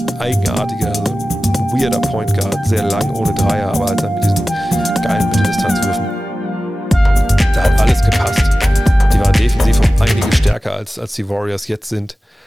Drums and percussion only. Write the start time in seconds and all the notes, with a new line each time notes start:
0.08 kick, closed hi-hat, mid tom, shaker
0.32 mid tom, shaker
0.46 closed hi-hat, high conga, low conga, shaker
0.57 kick, closed hi-hat, mid tom, shaker
0.81 low conga, shaker
0.94 closed hi-hat, shaker
1.06 kick, closed hi-hat, mid tom, high conga, shaker
1.20 shaker
1.30 low conga, shaker
1.43 closed hi-hat, mid tom, high conga, low conga, shaker
1.54 kick, closed hi-hat, mid tom, shaker
1.69 shaker
1.79 high conga, shaker
1.93 closed hi-hat, shaker
2.03 kick, closed hi-hat, mid tom, low conga, shaker
2.28 mid tom, shaker
2.41 closed hi-hat, shaker
2.52 kick, closed hi-hat, mid tom, shaker
2.65 mid tom, high conga, shaker
2.77 shaker
2.90 closed hi-hat, shaker
3.01 kick, closed hi-hat, mid tom, high conga, shaker
3.15 shaker
3.25 mid tom, low conga, shaker
3.39 closed hi-hat, mid tom, high conga, low conga, shaker
3.50 kick, closed hi-hat, mid tom, shaker
3.73 mid tom, high conga, shaker
3.87 closed hi-hat, shaker
3.98 kick, closed hi-hat, mid tom, shaker
4.23 mid tom, shaker
4.36 closed hi-hat, low conga, shaker
4.47 kick, closed hi-hat, mid tom, shaker
4.71 mid tom, high conga, low conga, shaker
4.85 closed hi-hat, shaker
4.96 kick, closed hi-hat, mid tom, high conga, shaker
5.09 mid tom, shaker
5.20 mid tom, low conga, shaker
5.33 closed hi-hat, mid tom, high conga, low conga, shaker
5.45 kick, closed hi-hat, mid tom, shaker
5.58 mid tom, shaker
5.68 mid tom, high conga, shaker
5.83 closed hi-hat, mid tom, shaker
6.91 kick, closed hi-hat, djembe tone, shaker
7.05 djembe slap
7.16 djembe tone, shaker
7.29 closed hi-hat, mid tom, shaker
7.40 kick, clap, closed hi-hat, djembe tone, shaker
7.54 closed hi-hat
7.64 djembe slap, djembe tone, shaker
7.78 closed hi-hat, shaker
7.89 kick, clap, closed hi-hat, djembe tone, shaker
8.03 closed hi-hat
8.12 clap, mid tom, djembe slap, djembe tone, shaker
8.27 closed hi-hat, shaker
8.38 kick, clap, closed hi-hat, djembe tone, shaker
8.51 closed hi-hat
8.61 clap, djembe slap, djembe tone, shaker
8.76 closed hi-hat, shaker
8.86 kick, closed hi-hat, djembe tone, shaker
9.00 closed hi-hat, djembe slap
9.10 djembe tone, shaker
9.25 closed hi-hat, mid tom, shaker
9.35 kick, clap, closed hi-hat, djembe tone, shaker
9.49 closed hi-hat
9.59 djembe slap, djembe tone, shaker
9.73 closed hi-hat, shaker
9.84 kick, clap, closed hi-hat, djembe tone, shaker
9.98 closed hi-hat
10.08 clap, mid tom, djembe tone, shaker
10.21 closed hi-hat, djembe slap, shaker
10.32 kick, clap, closed hi-hat, djembe tone, shaker
10.47 closed hi-hat, mid tom